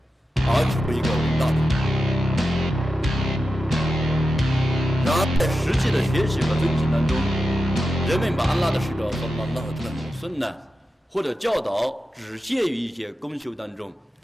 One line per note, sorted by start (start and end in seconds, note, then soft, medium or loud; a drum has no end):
0.37 0.68 C1 medium
0.37 0.69 C2 loud
0.37 kick loud
0.37 china medium
0.71 1.02 C1 medium
0.71 0.97 C2 medium
1.04 1.67 D#1 loud
1.04 1.69 D#2 loud
1.04 snare loud
1.04 china medium
1.70 2.34 C1 medium
1.70 2.36 C2 loud
1.70 kick loud
1.70 china medium
2.36 2.68 F1 loud
2.36 2.70 F2 loud
2.36 snare loud
2.36 china medium
2.70 3.02 C1 medium
2.70 2.98 C2 medium
3.04 3.36 C1 medium
3.04 3.36 C2 loud
3.04 kick loud
3.04 china medium
3.37 3.69 C1 medium
3.37 3.65 C2 medium
3.70 4.35 D#1 loud
3.70 4.38 D#2 loud
3.70 snare loud
3.70 china medium
4.38 5.02 C1 loud
4.38 5.05 C2 loud
4.38 kick loud
4.38 china medium
5.05 5.37 F1 loud
5.05 5.39 F2 loud
5.05 snare loud
5.05 china medium
5.39 5.71 C1 medium
5.39 5.67 C2 medium
5.73 6.05 C1 loud
5.73 6.06 C2 loud
5.73 kick loud
5.73 china medium
6.07 6.39 C1 medium
6.07 6.35 C2 medium
6.41 7.05 D#1 loud
6.41 7.08 D#2 loud
6.41 snare loud
6.41 china medium
7.09 7.73 C1 loud
7.09 7.76 C2 loud
7.09 kick loud
7.09 china medium
7.76 8.08 F1 loud
7.76 8.09 F2 loud
7.76 snare loud
7.76 china medium
8.10 8.42 C1 medium
8.10 8.37 C2 medium
8.44 8.76 C1 medium
8.44 8.77 C2 loud
8.44 kick loud
8.44 china medium
8.78 9.09 C1 medium
8.78 9.05 C2 medium
9.11 9.75 D#1 loud
9.11 9.78 D#2 loud
9.11 snare loud
9.11 china medium
9.79 10.11 D#1 medium
9.79 10.12 D#2 loud
9.79 snare medium
9.97 snare medium
10.12 10.76 C1 loud
10.12 10.79 C2 medium
10.12 high tom medium
10.30 high tom medium
10.47 mid tom medium
10.63 mid tom medium
10.80 11.11 A#1 medium
10.80 11.13 A#2 loud
10.80 floor tom loud
10.97 floor tom medium